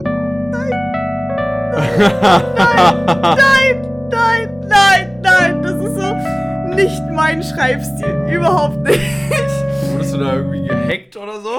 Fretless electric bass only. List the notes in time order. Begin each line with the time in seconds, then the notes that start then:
0.05 G1
0.94 G1
1.39 A1
2.27 F#1
2.71 G1
3.60 F#1
4.94 B1
5.39 C2
6.28 C2
6.73 D2
7.61 C#2
8.06 D2
8.94 C#2
10.27 F#1
10.72 G1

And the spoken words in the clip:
Nein. Nein. nein. Nein. Nein. Nein. Nein. Das ist so nicht mein Schreibstil. Überhaupt nicht. Wurdest du da irgendwie gehackt oder so?